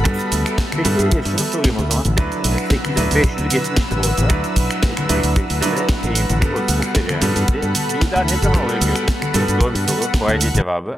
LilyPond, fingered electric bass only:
\new Staff \with { instrumentName = "Fingered electric bass" } { \clef bass \time 4/4 \key g \lydian \tempo 4 = 113 g,16 r16 d,16 r8. g,16 g,16 r16 g,16 r8. d,8 a,,16 | r8 b,,16 r8. d,16 d,16 r16 d,16 r8. a,,8 a,,16 | r8 b,,16 r8. d,16 d,16 r16 d,16 r8. a,,8 a,,16 | g,16 r16 d,16 r8. g,16 g,16 r16 g,16 r8. d,8 g,,16 |
g,16 r16 d,16 r8. g,16 g,16 r16 g,16 r8. d,8 a,,16 | }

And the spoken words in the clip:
borsa. Peki e, şunu sorayım o zaman. 8500'ü e, geçmişti borsa. E, Ekim ayı içerisinde en yüksek o, o seviyedeydi. Bir daha ne zaman oraya görürüz? Çok zor bir soru. Kolay değil cevabı.